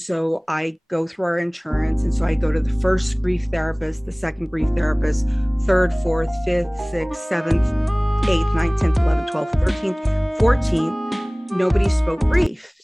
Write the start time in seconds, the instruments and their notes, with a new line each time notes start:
1.70 fingered electric bass G#1, upright piano A#3 C4 D#4 G4
4.59 fingered electric bass G#1, upright piano A#3 C4 D#4 F4
5.70 upright piano F5
5.91 upright piano D#5
6.06 upright piano F5
6.28 upright piano F5
6.64 upright piano A#4 G5
6.79 upright piano G4 D#5 G#5
7.00 upright piano D#4 C5 A#5
7.10 tenor saxophone D4
7.16 tenor saxophone D#4
7.50 fingered electric bass G#1, upright piano A#3 C4 D#4 G4, kick, closed hi-hat
7.87 tenor saxophone G#4, closed hi-hat
8.23 snare, closed hi-hat
8.59 tenor saxophone G4, closed hi-hat
8.81 kick
8.95 tenor saxophone F4, kick, closed hi-hat
9.32 closed hi-hat
9.53 fingered electric bass F1, tenor saxophone D#4, kick
9.67 snare, closed hi-hat
10.05 fingered electric bass G1, tenor saxophone D#4, closed hi-hat
10.39 fingered electric bass G#1, upright piano A#3 C4 D#4 G5, kick, closed hi-hat
10.77 tenor saxophone G#4, closed hi-hat
11.12 snare, closed hi-hat
11.48 tenor saxophone G4, closed hi-hat
11.70 fingered electric bass G#1, tenor saxophone F4, kick
11.84 tenor saxophone D#4, kick, closed hi-hat
12.17 upright piano A#3 C4 D#4, tenor saxophone D4, closed hi-hat
12.21 fingered electric bass G1, tenor saxophone D#4, upright piano G#4, kick
12.42 kick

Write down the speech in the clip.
so I go through our insurance. And so I go to the first grief therapist, the second grief therapist, third, fourth, fifth, sixth, seventh, eighth, ninth, 10th, 11th, 12th, 13th, 14th. Nobody spoke grief.